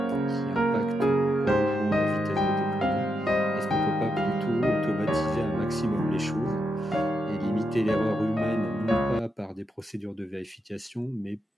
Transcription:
Already playing: F#2 C#3 A#3 C#4 A#4 C5 C#5 F5 F#5
0.12 C#3
0.56 A#3 A#4
1.00 C#3 G#4
1.47 G#2 G4 C5
1.91 D#3 D#5
2.36 G3 G5
2.81 C4 F5
3.27 G3 C5 D#5
3.71 D#3 G5
4.17 G3 F5
4.62 D#3 D#5
5.07 D#2 G4 C#5
5.54 A#2
5.99 D#3
6.45 G3
6.92 D#3 C#5 F5
7.42 A#2
7.88 D#3 C#5
8.37 A#2 D#5
8.88 C#2 F4 C#5

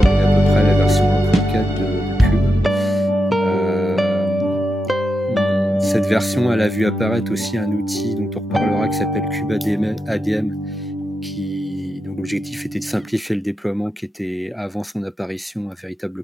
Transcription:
Already playing: G3 A3 D4 F#4 A4 F#5
0.03 G1 G3 D5, kick, ride
0.46 D4, ride
0.89 F#4, ride
1.33 A3, snare, ride
1.76 D4, ride
2.20 F#1 A3 D5, kick, ride
2.63 G2 D5
3.07 D4
3.32 A#4
3.51 G4
3.95 G3 D5
4.41 D4
4.87 G4 C5
5.35 G2 D5
5.83 D4
6.33 G4
6.85 G3
7.39 D4
7.95 G4
8.50 G2 D3
8.56 G3 A#3 G5
8.61 D4 G4

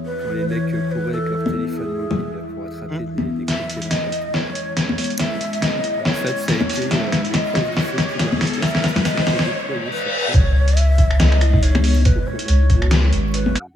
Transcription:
Already playing: E3 E4
0.05 B4 E5
0.49 C#5
0.70 C#5
0.91 B4
1.13 A4
1.46 high conga
1.77 G#4
2.11 low conga
3.18 high conga
3.48 G#3 E4 C#5 E5, snare, closed hi-hat, riser
3.70 closed hi-hat
3.82 closed hi-hat
3.91 D#5, snare, closed hi-hat
4.12 closed hi-hat
4.34 C#5, snare
4.55 closed hi-hat
4.77 C#5, snare, closed hi-hat
4.89 high conga
4.98 open hi-hat
5.04 closed hi-hat
5.10 closed hi-hat
5.19 E5, snare, closed hi-hat
5.41 closed hi-hat
5.53 closed hi-hat
5.62 D#5, snare, closed hi-hat
5.84 closed hi-hat
6.05 C#5, snare
6.27 closed hi-hat
6.48 C#5, snare, closed hi-hat
6.60 high conga
6.69 open hi-hat
6.76 closed hi-hat
6.82 closed hi-hat
6.91 E5, snare, closed hi-hat
7.12 snare, closed hi-hat
7.25 closed hi-hat
7.34 D#5, snare, closed hi-hat
7.55 snare, closed hi-hat
7.77 C#5, snare
7.98 snare, closed hi-hat
8.19 C#5, snare, closed hi-hat
8.32 high conga
8.41 snare, open hi-hat
8.47 closed hi-hat
8.53 closed hi-hat
8.62 E5, snare, closed hi-hat
8.75 snare
8.84 snare, closed hi-hat
8.96 snare, closed hi-hat, low conga
9.05 D#5, snare, closed hi-hat
9.17 snare
9.27 snare, open hi-hat
9.39 snare
9.48 C#5, reverse cymbal
9.85 D#5
9.91 B4
10.34 C#2 G#3 E4 C#5, kick, closed hi-hat
10.68 closed hi-hat
10.77 E5, closed hi-hat
10.98 kick, closed hi-hat
11.11 finger snap
11.20 C#2 D#5, snare, closed hi-hat
11.32 finger snap
11.41 finger snap, closed hi-hat
11.53 kick
11.63 C#5, closed hi-hat
11.75 finger snap, high conga
11.84 open hi-hat
12.05 B4, kick, closed hi-hat
12.27 C#5
12.39 closed hi-hat
12.48 C#2, closed hi-hat
12.70 kick, closed hi-hat
12.82 finger snap
12.91 snare, closed hi-hat
13.12 G#1, closed hi-hat
13.34 B4, closed hi-hat
13.46 high conga
13.55 finger snap, open hi-hat

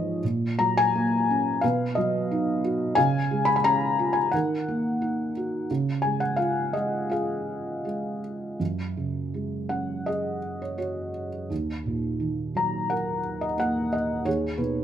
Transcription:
Already playing: G#2 F3 F4 G#4 C#5 D#5
0.24 A#2
0.59 F#3 A#5
0.77 G#5
0.95 A#3
1.30 C#4
1.61 B2 B4 F5
1.95 F#3 D#5
2.31 D#4
2.64 F#4
2.95 C#3 F5 G#5
3.31 G#3
3.45 B5
3.56 B5
3.64 C#4 A#5
3.99 F4
4.13 G#5
4.32 D#3 A#4 F#5
4.68 A#3
5.02 D#4
5.37 F#4
5.71 C#3
6.02 G#3 G#5
6.20 F#5
6.36 F4 F5
6.73 G#3 D#5
7.09 F4 G#4 F5
7.85 G#3
8.60 F#2
8.97 C#3
9.34 G#3
9.69 C#4 F#5
10.06 G#4 D#5
10.62 C#5
10.78 F#4 C#5
11.50 D#2
11.86 A#2
12.20 D#3
12.55 F#3 A#5
12.90 A#4 F#5
13.41 D#5
13.58 A#3 F#5
13.93 D#5
14.24 D#2 G#4 C#5
14.58 B2 D#4 B4

